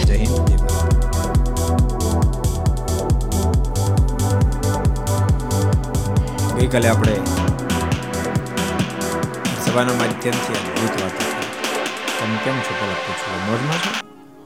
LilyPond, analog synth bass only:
\new Staff \with { instrumentName = "Analog synth bass" } { \clef bass \time 4/4 \key e \minor \tempo 4 = 137 r8 e,16 e,16 r8 e,16 e,16 r8 e,16 e,,16 r8 e,16 e,16 | r8 e,16 e,16 r8 e,16 e,16 r8 e,16 e,,16 r8 e,16 e,16 | r8 g,16 g,16 r8 g,16 g,16 r8 g,16 g,,16 r8 g,16 g,16 | r8 g,16 g,16 r8 g,16 g,16 r8 g,16 g,,16 r8 g,16 g,16 |
r8 e,16 e,16 r8 e,16 e,16 r8 e,16 e,,16 r8 e,16 e,16 | r8 e,16 e,16 r8 e,16 e,16 r8 e,16 e,,16 r8 e,16 e,16 | r8 d,16 d,16 r8 d,16 d,16 r8 d,16 d,,16 r8 d,16 d,16 | r1 | }